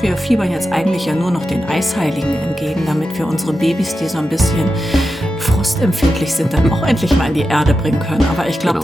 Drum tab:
SD |--------|--------|--o---o-|--o---o-|
FT |--------|--------|oo-ooo--|oo-ooo--|
BD |--------|--------|o-o-o-o-|o-o-o-o-|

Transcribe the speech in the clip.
Wir fiebern jetzt eigentlich ja nur noch den Eisheiligen entgegen, damit wir unsere Babys, die so ein bisschen frostempfindlich sind, dann auch endlich mal in die Erde bringen können. Aber ich glaube, genau.